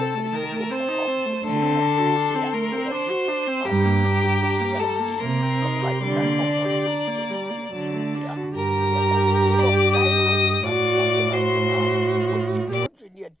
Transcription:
0.00 0.16 C4 medium
0.00 0.37 A4 loud
0.00 1.40 A5 medium
0.14 0.34 A3 medium
0.33 0.54 D#3 medium
0.33 0.73 A#4 medium
0.52 0.72 A3 medium
0.70 0.90 C4 medium
0.70 1.45 C5 loud
0.88 1.09 D#4 medium
1.07 1.27 C4 medium
1.25 1.43 A3 medium
1.43 2.04 D3 medium
1.43 1.63 A3 medium
1.43 2.55 A4 loud
1.43 3.63 C6 medium
1.62 1.82 C4 medium
1.80 2.00 D4 medium
1.98 2.17 F#4 medium
2.16 2.36 D4 medium
2.35 2.54 C4 medium
2.53 2.74 A3 medium
2.53 2.90 A#4 loud
2.72 2.93 C4 medium
2.90 3.11 D4 medium
2.90 3.67 C5 loud
3.09 3.29 F#4 medium
3.28 3.49 D4 medium
3.47 3.66 C4 medium
3.65 4.29 G2 medium
3.65 3.87 G3 medium
3.65 4.81 G4 loud
3.65 5.20 A#5 medium
3.86 4.06 A#3 medium
4.05 4.25 D4 medium
4.23 4.43 G4 medium
4.42 4.62 D4 medium
4.60 4.81 A#3 medium
4.79 5.01 G3 medium
4.79 5.21 A4 medium
4.99 5.20 A#3 medium
5.19 5.89 C3 medium
5.19 5.43 A#3 medium
5.19 6.02 A#4 medium
5.19 6.88 C6 medium
5.42 5.64 C4 medium
5.62 5.83 D#4 medium
5.81 6.02 G4 medium
6.02 6.73 D3 medium
6.02 6.25 G3 medium
6.02 8.11 D5 medium
6.24 6.46 A#3 medium
6.44 6.67 D4 medium
6.65 6.88 G4 medium
6.86 7.09 D4 medium
6.86 7.72 A#5 medium
7.08 7.32 A#3 medium
7.30 7.52 G3 medium
7.50 7.72 A#3 soft
7.72 8.42 D3 medium
7.72 7.95 F#3 medium
7.72 8.33 A5 soft
7.94 8.16 A3 medium
8.15 8.37 D4 soft
8.36 8.54 F#4 medium
8.54 10.60 G2 medium
8.54 10.60 G4 medium
8.54 9.61 A#4 loud
8.54 9.60 A#5 loud
9.59 9.96 D5 medium
9.59 9.94 D6 loud
9.93 10.64 D#5 loud
9.93 10.64 D#6 loud
10.63 12.66 A2 medium
10.63 11.32 F#4 medium
10.63 11.34 D5 loud
10.63 11.34 D6 loud
11.32 12.68 F#4 medium
11.32 12.36 C5 medium
11.32 12.36 C6 loud
12.71 12.86 A#2 medium
12.71 12.86 G4 medium
12.71 12.86 D5 loud
12.71 12.86 D6 loud

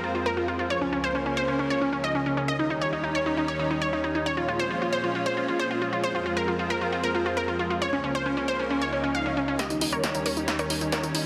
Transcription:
0.00 0.69 F2 medium
0.00 2.45 F3 medium
0.00 0.67 G#3 medium
0.00 0.69 C4 medium
0.00 0.13 F4 medium
0.15 0.24 F4 medium
0.26 0.35 A#4 medium
0.37 0.46 F4 medium
0.48 0.57 F4 medium
0.59 0.68 F4 medium
0.70 2.46 C#2 medium
0.70 2.46 C#3 medium
0.70 2.46 A#3 medium
0.70 0.80 C#5 medium
0.81 0.91 C#4 medium
0.93 1.02 C#4 medium
1.04 1.13 C5 medium
1.15 1.24 C#4 medium
1.26 1.35 C#4 medium
1.37 1.46 C5 medium
1.48 1.57 C#4 medium
1.59 1.68 C#4 medium
1.70 1.80 C#5 medium
1.81 1.91 C#4 medium
1.93 2.02 C#4 medium
2.04 2.13 D#5 medium
2.15 2.24 C#4 medium
2.26 2.35 C#4 medium
2.37 2.46 C#4 medium
2.48 4.24 D#2 medium
2.48 4.24 D#3 medium
2.48 4.24 G3 medium
2.48 4.24 C#4 medium
2.48 2.57 D#5 loud
2.59 2.68 D#4 medium
2.70 2.80 D#4 medium
2.81 2.91 C#5 medium
2.93 3.02 D#4 medium
3.04 3.13 D#4 medium
3.15 3.24 C#5 medium
3.26 3.35 D#4 medium
3.37 3.46 D#4 medium
3.48 3.57 C#5 medium
3.59 3.69 D#4 medium
3.71 3.80 D#4 medium
3.82 3.91 C#5 medium
3.93 4.02 D#4 medium
4.04 4.13 D#4 medium
4.15 4.24 D#4 medium
4.26 6.02 A#2 medium
4.26 9.55 F3 medium
4.26 7.78 G#3 medium
4.26 6.02 C#4 medium
4.26 4.35 C#5 loud
4.37 4.46 F4 medium
4.49 4.58 F4 medium
4.59 4.69 C5 medium
4.71 4.80 F4 medium
4.82 4.91 F4 medium
4.93 5.02 C5 medium
5.04 5.13 F4 medium
5.15 5.24 F4 medium
5.26 5.35 C5 medium
5.37 5.46 F4 medium
5.48 5.57 F4 medium
5.59 5.69 C5 medium
5.71 5.80 F4 medium
5.82 5.91 F4 medium
5.93 6.02 F4 medium
6.04 7.80 F2 medium
6.04 7.80 C4 medium
6.04 6.13 C5 loud
6.15 6.24 F4 medium
6.26 6.35 F4 medium
6.37 6.46 A#4 medium
6.48 6.57 F4 medium
6.59 6.68 F4 medium
6.70 6.79 A#4 medium
6.81 6.91 F4 medium
6.92 7.02 F4 medium
7.04 7.13 A#4 medium
7.15 7.24 F4 medium
7.26 7.35 F4 medium
7.37 7.46 A#4 medium
7.48 7.57 F4 medium
7.59 7.68 F4 medium
7.70 7.80 F4 medium
7.81 9.57 C#2 medium
7.81 9.57 C#3 medium
7.81 9.57 A#3 medium
7.81 7.91 C#5 loud
7.93 8.02 C#4 medium
8.04 8.13 C#4 medium
8.15 8.24 C5 medium
8.26 8.35 C#4 medium
8.37 8.46 C#4 medium
8.48 8.57 C5 medium
8.59 8.69 C#4 medium
8.70 8.80 C#4 medium
8.70 swell medium
8.82 8.91 C#5 medium
8.93 9.02 C#4 medium
9.04 9.13 C#4 medium
9.15 9.24 F5 medium
9.26 9.35 C#4 medium
9.37 9.46 C#4 medium
9.48 9.57 C#4 medium
9.59 11.26 D#2 medium
9.59 11.26 D#3 medium
9.59 11.26 G3 medium
9.59 11.26 C#4 medium
9.59 9.68 G4 medium
9.59 9.68 D#5 loud
9.59 snare soft
9.59 closed hi-hat medium
9.59 riser medium
9.70 9.80 D#4 medium
9.70 closed hi-hat soft
9.81 9.91 D#4 medium
9.81 open hi-hat loud
9.92 10.02 A#4 medium
9.92 10.02 C#5 medium
9.92 closed hi-hat soft
10.04 10.13 D#4 medium
10.04 snare soft
10.04 closed hi-hat medium
10.15 10.24 D#4 medium
10.15 closed hi-hat soft
10.26 10.35 A#4 medium
10.26 10.35 C#5 medium
10.26 open hi-hat medium
10.37 10.46 D#4 medium
10.37 closed hi-hat soft
10.48 10.57 D#4 medium
10.48 snare medium
10.48 closed hi-hat medium
10.59 10.68 A#4 medium
10.59 10.68 C#5 medium
10.59 closed hi-hat soft
10.70 10.79 D#4 medium
10.70 open hi-hat loud
10.81 10.91 D#4 medium
10.81 closed hi-hat soft
10.92 11.02 A#4 medium
10.92 11.02 C#5 medium
10.92 snare medium
10.92 closed hi-hat medium
11.03 11.13 D#4 medium
11.03 closed hi-hat soft
11.15 11.24 D#4 medium
11.15 open hi-hat medium

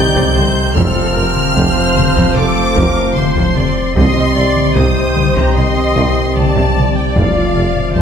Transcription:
0.00 0.77 C2 medium
0.00 3.79 C3 loud
0.00 0.72 D#3 loud
0.00 3.92 C4 loud
0.00 0.72 G4 loud
0.00 1.52 A4 medium
0.00 0.36 D5 medium
0.00 0.72 G6 loud
0.00 0.76 G6 loud
0.16 0.24 C3 loud
0.16 0.28 C3 loud
0.16 taiko loud
0.35 0.44 C2 medium
0.35 0.44 C3 medium
0.35 0.48 G3 medium
0.35 0.76 C5 loud
0.35 taiko mid medium
0.76 0.83 F1 loud
0.76 3.97 F1 loud
0.76 0.84 F1 loud
0.76 0.84 F2 loud
0.76 3.79 F3 loud
0.76 0.88 F3 loud
0.76 1.15 A4 loud
0.76 3.92 C5 loud
0.76 2.33 F6 loud
0.76 2.36 F6 loud
0.76 taiko loud
0.96 1.04 F2 medium
0.96 1.08 F4 medium
1.15 1.23 F1 medium
1.15 1.24 F1 medium
1.15 1.24 F2 medium
1.15 1.28 F4 medium
1.15 1.56 A#4 medium
1.37 taiko mid medium
1.55 1.64 F1 loud
1.55 1.64 F2 loud
1.55 1.68 F3 loud
1.55 2.34 C5 loud
1.55 taiko medium
1.76 1.85 F2 medium
1.76 1.88 F4 medium
1.96 2.04 F1 medium
1.96 2.04 F2 medium
1.96 2.08 C4 medium
1.96 taiko mid medium
2.16 2.24 F2 loud
2.16 2.28 F3 loud
2.16 taiko medium
2.35 2.44 F1 medium
2.35 2.44 F2 medium
2.35 2.48 A3 medium
2.35 2.76 A4 loud
2.35 3.16 D6 loud
2.56 2.64 F2 medium
2.56 2.68 A3 medium
2.76 2.84 F1 loud
2.76 2.85 F1 loud
2.76 2.85 F2 loud
2.76 2.88 F3 loud
2.76 3.16 A#4 loud
2.76 taiko loud
3.15 3.24 F1 medium
3.15 3.24 F2 medium
3.15 3.28 F4 medium
3.15 3.55 C5 medium
3.15 5.52 C5 medium
3.15 3.94 C6 loud
3.15 3.94 C6 medium
3.15 taiko mid medium
3.36 3.44 F2 loud
3.36 3.48 F3 loud
3.36 taiko loud
3.55 3.64 F1 medium
3.55 3.64 F2 medium
3.55 3.68 C4 medium
3.55 3.96 D5 medium
3.55 taiko mid medium
3.95 7.16 C2 medium
3.95 4.04 C2 loud
3.95 8.01 C3 medium
3.95 4.08 C3 loud
3.95 4.05 C3 loud
3.95 7.12 D#3 medium
3.95 7.12 C4 medium
3.95 7.16 G4 medium
3.95 4.35 D#5 loud
3.95 4.74 C6 loud
3.95 4.75 C6 loud
3.95 taiko loud
4.16 4.25 C3 medium
4.16 4.28 C4 medium
4.35 4.44 C2 medium
4.35 4.45 C3 medium
4.35 4.48 C4 medium
4.35 4.75 D5 loud
4.56 taiko mid medium
4.75 4.84 C2 medium
4.75 4.88 C3 loud
4.75 4.84 C3 loud
4.75 5.56 C5 loud
4.75 5.35 D#6 loud
4.75 taiko medium
4.96 5.05 C3 medium
4.96 5.08 C4 medium
5.16 5.24 C2 medium
5.16 5.24 C3 medium
5.16 5.28 G3 medium
5.16 taiko mid medium
5.36 5.48 C3 loud
5.36 5.44 C3 loud
5.36 5.56 A#5 loud
5.36 taiko medium
5.55 5.64 C2 medium
5.55 5.64 C3 medium
5.55 5.68 D#3 medium
5.55 6.36 D#5 loud
5.55 6.35 C6 loud
5.55 6.34 C6 medium
5.76 5.84 C3 medium
5.76 5.88 D#3 medium
5.96 6.04 C2 loud
5.96 6.04 C2 medium
5.96 6.08 C3 loud
5.96 6.04 C3 medium
5.96 taiko medium
6.36 6.44 C2 medium
6.36 6.44 C3 medium
6.36 6.48 C4 medium
6.36 7.93 D5 loud
6.36 6.96 A5 loud
6.36 6.96 A5 medium
6.36 taiko mid medium
6.56 6.68 C3 loud
6.56 6.64 C3 loud
6.56 taiko medium
6.76 6.84 C2 medium
6.76 6.84 C3 medium
6.76 6.88 G3 medium
6.76 taiko mid medium
6.96 7.16 G5 medium
7.15 8.01 F1 medium
7.15 7.24 F1 medium
7.15 7.24 F2 medium
7.15 7.28 F3 loud
7.15 8.01 F3 medium
7.15 8.01 A3 medium
7.15 8.01 F4 medium
7.15 7.94 F5 loud
7.15 7.96 F5 medium
7.15 taiko loud
7.36 7.44 F2 medium
7.36 7.48 F4 medium
7.56 7.64 F1 medium
7.56 7.64 F2 medium
7.56 7.68 F4 medium
7.76 taiko mid medium
7.95 8.01 F1 medium
7.95 8.01 F2 medium
7.95 8.01 F3 loud
7.95 8.01 C5 medium
7.95 8.01 A5 loud
7.95 8.01 A5 medium
7.95 taiko medium

